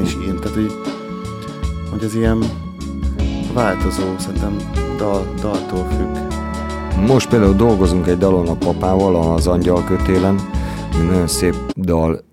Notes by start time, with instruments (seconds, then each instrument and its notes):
Already playing: tine electric piano F#3 A3 C#4 E4, tenor saxophone A4, string section C#5 C#6
0.07 fingered electric bass D2, closed hi-hat, muted conga, low conga
0.30 muted conga, high conga
0.46 closed hi-hat
0.69 muted fingered electric bass stroke, closed hi-hat
0.84 snare, closed hi-hat, muted conga
1.09 muted conga, high conga
1.24 fingered electric bass A2, closed hi-hat, low conga
1.47 fingered electric bass D3, snare, closed hi-hat
1.63 fingered electric bass E2, kick, closed hi-hat
1.86 closed hi-hat
2.02 closed hi-hat
2.25 fingered electric bass D2, kick, closed hi-hat, high conga
2.41 fingered electric bass E2, snare, closed hi-hat
2.64 muted conga, high conga, low conga
2.78 fingered electric bass D2, tine electric piano F#3 G#3 C#4 E4, closed hi-hat
3.03 fingered electric bass C#2, kick, closed hi-hat
3.16 fingered electric bass A1, tine electric piano G#3 B3 C#4, string section E4 C#5 G#5, kick, crash, muted conga, low conga
3.21 tine electric piano E4
3.41 snare, closed hi-hat, muted conga, high conga
3.58 tenor saxophone E4, closed hi-hat
3.80 kick, closed hi-hat
3.96 snare, closed hi-hat, muted conga
4.19 muted fingered electric bass stroke, closed hi-hat, muted conga, high conga
4.35 fingered electric bass A1, kick, closed hi-hat, low conga
4.59 closed hi-hat
4.72 tenor saxophone G#4, kick, closed hi-hat, muted conga
4.98 closed hi-hat
5.13 fingered electric bass B1, tenor saxophone G#4, closed hi-hat
5.35 closed hi-hat, high conga
5.51 tenor saxophone F#4, snare, closed hi-hat, muted conga
5.73 fingered electric bass C#2, closed hi-hat, high conga, low conga
5.88 fingered electric bass D2, tine electric piano F#3 A3 C#5, string section F#4 D5 A5, kick
5.92 tine electric piano E4, closed hi-hat
6.15 closed hi-hat
6.30 fingered electric bass D2, tenor saxophone E4, closed hi-hat, low conga
6.51 closed hi-hat, high conga
6.55 snare
6.69 closed hi-hat
6.91 tenor saxophone D4, kick, closed hi-hat
7.06 snare, closed hi-hat, muted conga
7.29 muted fingered electric bass stroke, closed hi-hat, muted conga, high conga
7.45 fingered electric bass C#2, kick, closed hi-hat, low conga
7.69 snare, closed hi-hat
7.84 kick, closed hi-hat
8.08 closed hi-hat
8.22 fingered electric bass A1, closed hi-hat
8.45 closed hi-hat, high conga
8.60 fingered electric bass E2, tine electric piano F#3 B3 D4 F#4, string section G#4 F#5 B5, snare, closed hi-hat, muted conga
8.66 tine electric piano G#3
8.83 fingered electric bass D2, closed hi-hat, high conga, low conga
8.99 closed hi-hat
9.22 fingered electric bass A#1, closed hi-hat
9.36 fingered electric bass A1, tine electric piano G#3 B3 C#4, string section E4 C#5 A5, kick, closed hi-hat, muted conga, low conga
9.41 tine electric piano D#4
9.48 tine electric piano E4
9.60 snare, closed hi-hat, high conga
9.76 tenor saxophone E4, closed hi-hat
9.99 kick, closed hi-hat
10.14 snare, closed hi-hat, muted conga
10.38 muted fingered electric bass stroke, closed hi-hat, muted conga, high conga
10.54 fingered electric bass A1, kick, closed hi-hat, low conga
10.77 snare, closed hi-hat
10.92 tenor saxophone G#4, kick, closed hi-hat
11.14 closed hi-hat
11.29 fingered electric bass B1, closed hi-hat
11.34 tenor saxophone G#4
11.53 closed hi-hat, high conga
11.69 snare, closed hi-hat, muted conga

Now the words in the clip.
is ilyen, tehát hogy, hogy ez ilyen változó, szerintem dal, daltól függ. Most például dolgozunk egy dalon a papával, az Angyal kötélen, ami nagyon szép dal,